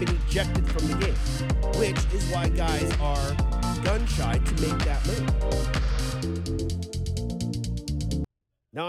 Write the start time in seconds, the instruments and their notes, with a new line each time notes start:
Already playing: string machine D4 A#4 A5
0.08 fingered electric bass A#1, kick, clap, closed hi-hat
0.21 closed hi-hat
0.31 fingered electric bass D2, string machine D4 C5 F5, open hi-hat
0.45 fingered electric bass A1, closed hi-hat
0.55 fingered electric bass D2, tine electric piano F3 C4 D4 A4, kick, closed hi-hat
0.68 clap, closed hi-hat
0.79 fingered electric bass A1, tine electric piano F3 C4 D4 A4, open hi-hat
0.91 fingered electric bass A1, tine electric piano F3 C4 D4 A4, closed hi-hat
1.03 fingered electric bass D2, kick, clap, closed hi-hat
1.16 open hi-hat
1.26 fingered electric bass C3, string machine D#4 A#5, open hi-hat
1.39 fingered electric bass C3, closed hi-hat
1.50 fingered electric bass C2, tine electric piano G3 C4 D#4 A#4, kick, closed hi-hat
1.62 tine electric piano G3 C4 D#4 A#4, closed hi-hat
1.73 fingered electric bass C3, tine electric piano G3 C4 D#4 A#4, open hi-hat
1.86 fingered electric bass C3, closed hi-hat
1.97 fingered electric bass C2, kick, clap, closed hi-hat
2.10 closed hi-hat
2.21 fingered electric bass C3, open hi-hat
2.34 fingered electric bass C3, closed hi-hat
2.44 fingered electric bass F2, tine electric piano F3 C4 E4 A4, string machine F4 E5 A5, kick, closed hi-hat
2.58 closed hi-hat
2.67 fingered electric bass F1, tine electric piano F3 C4 E4 A4, open hi-hat
2.80 fingered electric bass F1, tine electric piano F3 C4 E4 A4, closed hi-hat
2.92 fingered electric bass F2, kick, clap, closed hi-hat
3.05 closed hi-hat
3.15 fingered electric bass F1, open hi-hat
3.28 fingered electric bass F1, closed hi-hat
3.38 fingered electric bass A#1, tine electric piano F3 A#3 D4 A4, string machine D4 A#4 A5, kick, closed hi-hat
3.51 tine electric piano F3 A#3 D4 A4, closed hi-hat
3.62 fingered electric bass A#2, tine electric piano F3 A#3 D4 A4, open hi-hat
3.75 fingered electric bass A#2, closed hi-hat
3.86 fingered electric bass A#1, kick, clap, closed hi-hat
4.00 closed hi-hat
4.09 fingered electric bass D2, string machine C5 F5, open hi-hat
4.22 fingered electric bass A1, closed hi-hat
4.33 tine electric piano F3 C4 D4 A4, kick, closed hi-hat
4.47 clap, closed hi-hat
4.57 fingered electric bass A1, tine electric piano F3 C4 D4 A4, open hi-hat
4.70 fingered electric bass A1, tine electric piano F3 C4 D4 A4, closed hi-hat
4.81 fingered electric bass D2, kick, clap, closed hi-hat
4.94 open hi-hat
5.05 fingered electric bass C3, string machine C4 A#4 D#5, open hi-hat
5.18 fingered electric bass C3, closed hi-hat
5.28 fingered electric bass C2, tine electric piano G3 C4 D#4 A#4, kick, closed hi-hat
5.40 tine electric piano G3 C4 D#4 A#4, closed hi-hat
5.51 fingered electric bass C3, tine electric piano G3 C4 D#4 A#4, kick, open hi-hat
5.64 fingered electric bass C3, closed hi-hat
5.75 fingered electric bass C2, kick, clap, closed hi-hat
5.88 closed hi-hat
5.99 fingered electric bass C3, open hi-hat
6.12 fingered electric bass C3, closed hi-hat
6.22 fingered electric bass F2, tine electric piano F3 C4 E4 A4, string machine A4 E5 F5, closed hi-hat
6.36 closed hi-hat
6.45 fingered electric bass F1, tine electric piano F3 C4 E4 A4, closed hi-hat
6.58 fingered electric bass F1, tine electric piano F3 C4 E4 A4, closed hi-hat
6.70 fingered electric bass F2, closed hi-hat
6.83 closed hi-hat
6.93 fingered electric bass F1, closed hi-hat
7.06 fingered electric bass F1, closed hi-hat
7.16 fingered electric bass A#1, tine electric piano F3 A#3 D4 A4, string machine D4 A#4 A5, closed hi-hat
7.29 tine electric piano F3 A#3 D4 A4, closed hi-hat
7.40 fingered electric bass A#2, tine electric piano F3 A#3 D4 A4, closed hi-hat
7.53 fingered electric bass A#2, closed hi-hat
7.64 fingered electric bass A#1, closed hi-hat
7.77 closed hi-hat
7.88 fingered electric bass D2, string machine C5 F5, closed hi-hat
8.01 fingered electric bass A1, closed hi-hat
8.11 fingered electric bass D2, tine electric piano F3 C4 D4 A4, closed hi-hat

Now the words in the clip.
been ejected from the game, which is why guys are gun shy to make that move. Now,